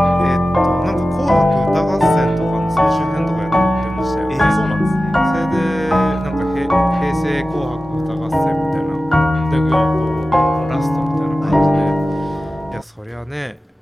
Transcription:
0.00 1.26 F1 medium
0.00 0.53 D5 medium
0.00 0.53 G5 medium
0.00 0.53 B5 medium
0.00 0.56 D6 medium
0.20 0.79 F3 soft
0.55 1.15 D#4 soft
0.55 1.26 C5 medium
0.55 1.26 F5 medium
0.55 1.26 A5 soft
0.55 1.29 C6 medium
0.95 1.30 F3 soft
1.28 2.02 G1 medium
1.28 2.00 B4 medium
1.28 2.00 E5 medium
1.28 2.00 G5 medium
1.28 2.03 B5 medium
1.67 2.00 D4 soft
1.67 2.01 G4 soft
2.01 3.51 A1 medium
2.01 2.74 A4 medium
2.01 2.74 D#5 medium
2.01 2.74 F#5 medium
2.01 2.77 A5 medium
2.40 3.01 E3 soft
2.77 3.40 D#4 soft
2.77 3.51 C#5 medium
2.77 3.51 F#5 medium
2.77 3.51 A5 medium
2.77 3.51 C#6 medium
3.16 3.56 E3 soft
3.52 4.37 B1 medium
3.52 4.36 C#5 medium
3.52 4.36 F#5 medium
3.52 4.36 A5 medium
3.52 4.39 C#6 medium
3.98 4.37 D#4 soft
3.98 4.37 A4 soft
4.40 5.90 G#1 soft
4.40 5.13 G#5 medium
4.40 5.13 C#6 medium
4.40 5.13 F6 medium
4.40 5.16 G#6 medium
4.80 5.40 F#3 soft
5.14 5.77 C4 soft
5.14 5.89 F5 medium
5.14 5.89 A#5 medium
5.14 5.89 C#6 medium
5.14 5.92 F6 medium
5.53 5.93 F#3 soft
5.91 6.70 B1 soft
5.91 6.68 D#5 soft
5.91 6.68 G#5 soft
5.91 6.68 B5 soft
5.91 6.72 D#6 medium
6.33 6.69 C#4 soft
6.33 6.69 A4 soft
6.70 9.11 A#1 soft
6.70 8.31 C#5 medium
6.70 8.31 G5 medium
6.70 8.31 A#5 medium
6.70 8.34 C#6 medium
7.12 7.79 D#3 soft
7.53 8.19 F4 soft
7.93 8.58 D#3 soft
8.32 8.74 C#3 soft
8.32 9.10 A#4 medium
8.32 9.11 D#5 soft
8.32 9.10 G5 soft
8.32 9.11 A#5 medium
8.72 9.14 D#3 soft
9.11 11.49 D#2 soft
9.11 9.71 F5 medium
9.11 9.71 A#5 medium
9.11 9.71 C#6 medium
9.11 9.74 F6 medium
9.53 10.18 D#3 soft
9.72 10.30 C#5 medium
9.72 10.30 F#5 medium
9.72 10.30 A#5 medium
9.72 10.33 C#6 medium
9.94 10.57 F#4 soft
10.32 10.97 D#3 soft
10.32 11.50 C5 medium
10.32 11.50 F5 medium
10.32 11.50 G#5 medium
10.32 11.53 C6 medium
10.73 11.13 C#3 soft
11.14 11.55 D#3 soft
11.49 12.82 G1 soft
11.49 12.82 D3 soft
11.49 12.82 D4 soft
11.49 12.82 E4 soft
11.49 12.82 A#5 medium
11.53 12.82 G4 soft
11.53 12.82 A#4 medium
11.53 12.82 E5 soft
11.53 12.82 G5 soft

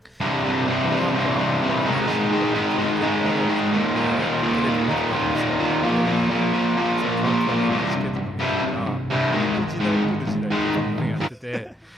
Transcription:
0.20 0.42 C2 medium
0.20 0.43 G2 medium
0.20 0.43 C3 medium
0.44 0.66 C2 medium
0.44 0.67 G2 medium
0.44 0.67 C3 medium
0.67 0.90 C2 medium
0.67 0.90 G2 medium
0.67 0.91 C3 medium
0.91 1.13 C2 medium
0.91 1.13 G2 medium
0.91 1.14 C3 medium
1.14 1.37 C2 medium
1.14 1.37 G2 medium
1.14 1.38 C3 medium
1.38 1.60 C2 medium
1.38 1.61 G2 medium
1.38 1.61 C3 medium
1.61 1.84 C2 medium
1.61 1.84 G2 medium
1.61 1.84 C3 medium
1.84 2.06 G#2 medium
1.84 2.07 D#3 medium
1.84 2.07 G#3 loud
2.07 2.30 G#2 medium
2.07 2.31 D#3 medium
2.07 2.31 G#3 medium
2.31 2.53 G#2 medium
2.31 2.53 D#3 medium
2.31 2.54 G#3 medium
2.54 2.77 G#2 medium
2.54 2.77 D#3 medium
2.54 2.78 G#3 medium
2.78 3.01 G#2 medium
2.78 3.01 D#3 medium
2.78 3.02 G#3 medium
3.02 3.24 G#2 medium
3.02 3.24 D#3 medium
3.02 3.25 G#3 medium
3.25 3.48 G#2 medium
3.25 3.48 D#3 medium
3.25 3.49 G#3 medium
3.49 3.71 G#2 medium
3.49 3.71 D#3 medium
3.49 3.72 G#3 loud
3.72 3.94 D#2 medium
3.72 3.94 A#2 medium
3.72 3.95 D#3 loud
3.95 4.18 D#2 medium
3.95 4.18 A#2 medium
3.95 4.19 D#3 medium
4.19 4.41 D#2 medium
4.19 4.42 A#2 medium
4.19 4.42 D#3 medium
4.42 4.64 D#2 medium
4.42 4.65 A#2 medium
4.42 4.65 D#3 loud
4.65 4.87 D#2 medium
4.65 4.88 A#2 medium
4.65 4.88 D#3 medium
4.89 5.11 D#2 medium
4.89 5.11 A#2 medium
4.89 5.11 D#3 medium
5.12 5.34 D#2 medium
5.12 5.34 A#2 medium
5.12 5.35 D#3 medium
5.35 5.58 D#2 medium
5.35 5.58 A#2 loud
5.35 5.58 D#3 medium
5.59 5.81 D#2 medium
5.59 5.82 A#2 medium
5.59 5.82 D#3 medium
5.83 6.05 A#2 medium
5.83 6.06 F3 medium
5.83 6.06 A#3 medium
6.06 6.29 A#2 medium
6.06 6.29 F3 medium
6.06 6.29 A#3 medium
6.30 6.52 A#2 medium
6.30 6.52 F3 medium
6.30 6.53 A#3 medium
6.53 6.76 A#2 medium
6.53 6.76 F3 medium
6.53 6.76 A#3 medium
6.77 7.00 A#2 medium
6.77 7.00 F3 medium
6.77 7.01 A#3 medium
7.01 7.23 A#2 medium
7.01 7.23 F3 medium
7.01 7.23 A#3 medium
7.24 7.46 A#2 medium
7.24 7.46 F3 medium
7.24 7.47 A#3 loud
7.47 7.69 A#2 medium
7.47 7.69 F3 medium
7.47 7.70 A#3 medium
7.70 7.92 C2 medium
7.70 7.92 G2 medium
7.70 7.92 C3 medium
7.94 8.15 C2 medium
7.94 8.15 G2 medium
8.16 8.37 C2 medium
8.16 8.38 G2 medium
8.39 8.62 C2 medium
8.39 8.62 G2 medium
8.39 8.62 C3 loud
8.64 8.85 C2 medium
8.64 8.85 G2 medium
8.86 9.08 C2 medium
8.86 9.08 G2 medium
9.11 9.33 C2 medium
9.11 9.33 G2 medium
9.11 9.33 C3 medium
9.33 9.55 G#2 medium
9.33 9.56 D#3 medium
9.33 9.56 G#3 medium
9.57 9.78 G#2 medium
9.57 9.78 D#3 medium
9.80 10.02 G#2 medium
9.80 10.03 D#3 medium
9.80 10.03 G#3 medium
10.04 10.25 G#2 medium
10.04 10.25 D#3 medium
10.27 10.48 G#2 medium
10.27 10.49 D#3 medium
10.51 10.73 G#2 medium
10.51 10.73 D#3 medium
10.51 10.73 G#3 medium
10.75 10.95 G#2 medium
10.75 10.96 D#3 medium
10.98 11.19 G#2 medium
10.98 11.19 D#3 medium
11.21 11.30 D#2 medium
11.21 11.30 A#2 medium
11.21 11.30 D#3 medium

